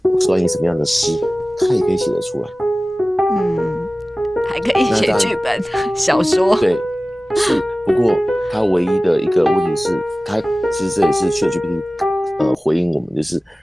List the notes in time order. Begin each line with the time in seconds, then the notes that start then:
0.05 F#4
0.24 G#4
0.44 B4
1.03 G#4
1.22 A#4
1.61 F#4
1.81 G#4
2.01 B4
2.60 G#4
2.99 F#4
3.19 G4
3.38 G#4
3.58 A#4
4.17 G#4
4.36 A#4
4.75 G4
4.95 G#4
5.14 A#4
5.74 G4
6.12 D#4
6.32 F#4
6.52 G#4
6.71 B4
7.30 G#4
7.50 A#4
7.89 F#4
8.09 G#4
8.28 B4
8.87 G#4
9.27 F#4
9.46 G4
9.65 G#4
9.85 A#4
10.44 G#4
10.63 A#4
11.02 G4
11.22 G#4
11.42 A#4
12.01 G4
12.40 D#4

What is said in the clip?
关于什么样的诗，他也可以写得出来。嗯，还可以写剧本、小说。对，是。不过他唯一的一个问题是，他其实这也是 ChatGPT 呃回应我们，就是